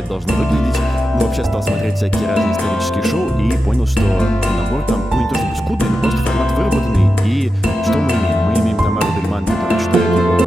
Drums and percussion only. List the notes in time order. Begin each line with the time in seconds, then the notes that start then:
0.04 high conga, maracas
0.28 high bongo, low bongo, high conga, claves, maracas
0.50 high conga, maracas
0.74 high bongo, high conga, claves, maracas
0.97 high conga, maracas
1.20 high bongo, high conga, maracas
1.44 high bongo, maracas
1.66 high bongo, high conga, low conga, claves, maracas
1.90 high bongo, high conga, maracas
2.13 high bongo, low bongo, high conga, maracas
2.36 high bongo, high conga, claves, maracas
2.59 high bongo, high conga, maracas
2.82 high conga, maracas
3.04 high bongo, high conga, claves, maracas
3.28 high conga, maracas
3.51 high bongo, high conga, maracas
3.74 high conga, maracas
3.97 high bongo, low bongo, high conga, claves, maracas
4.20 high conga, maracas
4.43 high bongo, high conga, claves, maracas
4.65 high conga, maracas
4.88 high bongo, high conga, maracas
5.11 high bongo, maracas
5.34 high bongo, high conga, low conga, claves, maracas
5.57 high bongo, high conga, low conga, maracas
5.80 high bongo, low bongo, high conga, maracas
6.03 high bongo, high conga, claves, maracas
6.26 high bongo, high conga, maracas
6.49 high conga, maracas
6.71 high bongo, high conga, claves, maracas
6.95 high conga, maracas
7.18 high bongo, high conga, maracas
7.41 high conga, maracas
7.63 high bongo, low bongo, high conga, claves, maracas
7.86 high conga, maracas
8.09 high bongo, high conga, claves, maracas
8.32 high conga, maracas
8.55 high bongo, high conga, maracas
8.78 high bongo, maracas
9.01 high bongo, high conga, low conga, claves, maracas
9.24 high bongo, high conga, maracas
9.47 low bongo, high conga, maracas
9.70 low bongo, high conga, claves, maracas
9.93 high bongo, high conga, maracas
10.16 high bongo, high conga, maracas
10.39 high bongo, high conga, claves, maracas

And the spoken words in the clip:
это должно выглядеть, ну, вообще стал смотреть всякие разные исторические шоу и понял, что набор там, ну, не то чтобы скудный, но просто формат выработанный. И что мы имеем? Мы имеем Тамару Дельман, которая читает э,